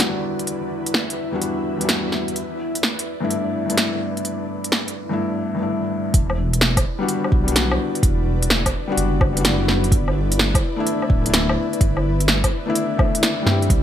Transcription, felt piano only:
Already playing: E2 G3 B3 D4 F#4
1.31 E2 G3 B3 D4
1.35 F#4
1.77 E2 G3
1.81 B3 D4
1.85 F#4
3.20 G2 A3 B3 D4
3.25 E4
3.66 G2 A3
3.70 B3 D4 E4
5.09 G2 A3 B3 D4 E4
5.55 G2 A3
5.59 B3 D4 E4
6.99 G3 B3 D4 F#4
7.44 G3 B3
7.49 D4 F#4
8.88 G3 B3 D4
8.92 F#4
9.33 G3 B3
9.38 D4 F#4
10.76 A3 B3 D4 E4
11.22 A3 B3
11.27 D4 E4
12.66 A3 B3 D4 E4
12.97 A3 B3 D4 E4
13.42 G3 C4
13.48 E4 G4

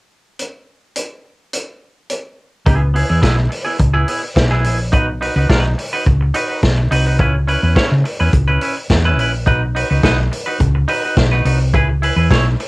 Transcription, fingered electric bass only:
2.66 C#2
3.10 E2
3.23 B1
3.80 C#2
4.36 B1
4.65 A#1
4.93 B1
5.36 C#2
5.50 B1
6.06 C#2
6.63 B1
6.91 C2
7.19 C#2
7.63 E2
7.76 muted fingered electric bass stroke
7.92 C#3
8.21 E2
8.33 C#2
8.90 E2
9.18 A#1
9.47 B1
9.91 C#2
10.04 B1
10.60 C#2
11.17 B1
11.45 C2
11.74 C#2
12.16 E2
12.31 B1

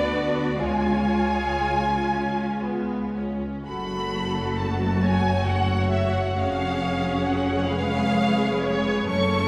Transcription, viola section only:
Already playing: B3 D4
0.58 G#3 F4
3.67 A3 F#4
6.38 C#4 G#4
7.69 G#3
9.07 A3 C#4

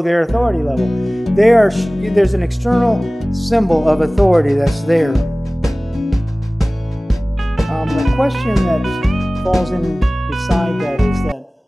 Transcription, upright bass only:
0.29 B1
1.26 F#1
2.23 B1
3.20 F#1
4.18 A1
5.15 E1
6.12 A1
7.10 G#1
7.59 A1
8.07 B1
9.04 F#1
10.02 B1
10.99 F#1

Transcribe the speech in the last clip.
their authority level. They are, there's an external symbol of authority that's there. Um, a question that falls in beside that is that